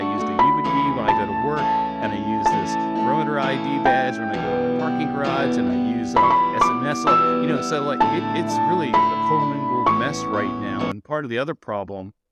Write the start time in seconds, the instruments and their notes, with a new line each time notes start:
Already playing: upright bass D2, steel-string acoustic guitar D3 A3 D4 F#4, felt piano C#6
0.18 steel-string acoustic guitar A3 D4 F#4
0.39 felt piano B5
0.64 upright bass C#2, steel-string acoustic guitar C#3 E3 A3 C#4 E4
1.08 steel-string acoustic guitar E4, felt piano A5
1.12 steel-string acoustic guitar A3 C#4
1.56 steel-string acoustic guitar C#3 E3 A3 C#4 E4
2.02 steel-string acoustic guitar A3 C#4 E4
2.46 felt piano A5
2.50 steel-string acoustic guitar E3 A3 C#4 E4
2.95 steel-string acoustic guitar A3 C#4 E4
3.42 steel-string acoustic guitar C#3 E3 A3 C#4 E4
3.85 steel-string acoustic guitar C#4 E4, felt piano G5
3.90 steel-string acoustic guitar A3
4.34 upright bass B1, steel-string acoustic guitar B2 E3 G3 B3 E4
4.79 steel-string acoustic guitar G3 B3 E4
5.24 steel-string acoustic guitar B2 E3 G3 B3 E4
5.70 steel-string acoustic guitar G3 B3 E4
6.16 steel-string acoustic guitar E3 G3 B3 E4, felt piano B5
6.23 felt piano C#6
6.30 felt piano B5
6.61 steel-string acoustic guitar G3 B3 E4, felt piano D6
7.07 steel-string acoustic guitar B2 E3 G3 B3, felt piano E6
7.11 steel-string acoustic guitar E4
7.55 steel-string acoustic guitar G3 B3 E4
8.00 upright bass A1, steel-string acoustic guitar A2 D3 A3 D4 E4, felt piano A5
8.49 steel-string acoustic guitar A3 D4 E4
8.93 steel-string acoustic guitar A2 D3 A3 D4 E4, felt piano B5
9.39 steel-string acoustic guitar A3 D4 E4
9.86 upright bass A1, steel-string acoustic guitar E3 B3 C#4 E4, felt piano C#6
10.33 steel-string acoustic guitar B3 C#4 E4
10.79 steel-string acoustic guitar A2 E3 B3 C#4 E4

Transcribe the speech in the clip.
use the YubiKey when I go to work, and I use this perimeter ID badge when I go to my parking garage, and I use uh, SMS. Off, you know, so like it, it's really a commingled mess right now. And part of the other problem